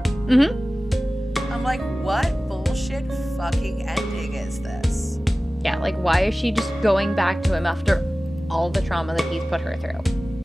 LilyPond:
<<
  \new Staff \with { instrumentName = "Tine electric piano" } { \time 6/8 \key aes \mixolydian \tempo 4. = 46 <aes aes'>8 <bes bes'>8 <c' c''>8 <des' des''>8 <ees' ees''>4 | <c' c''>8 <des' des''>8 <bes bes'>8 <aes aes'>4 <bes bes'>8~ | <bes bes'>8 <ees' ees''>4 <des' des''>8 <des' des''>4 | c''4 <bes bes'>8 <c' c''>4 <bes bes'>8 | }
  \new Staff \with { instrumentName = "Tine electric piano" } { \clef bass \time 6/8 \key aes \mixolydian <des ges bes>4. <des ges bes>8 r4 | <des aes>2. | <ees f bes>4. r4. | <des f g c'>4. r4 <des f g c'>8 | }
  \new Staff \with { instrumentName = "Analog synth bass" } { \clef bass \time 6/8 \key aes \mixolydian aes,,2 c,8 ces,8 | bes,,2~ bes,,8 d,8 | des,2 f,8 fes,8 | ees,2~ ees,8 a,,8 | }
  \new DrumStaff \with { instrumentName = "Drums" } \drummode { \time 6/8 <hh bd>4 <hh bd>8 <hh ss>4 <hh bd>8 | <hh bd>4 <hh bd>8 <hh ss>4 <hh bd>8 | <hh bd>4 <hh bd>8 <hh ss>4 <hh bd>8 | <hh bd>4 <hh bd>8 <hh ss>4 <hh bd>8 | }
>>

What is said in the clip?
Mm-hmm. I'm like, what bullshit fucking ending is this? Yeah. Like, why is she just going back to him after all the trauma that he's put her through?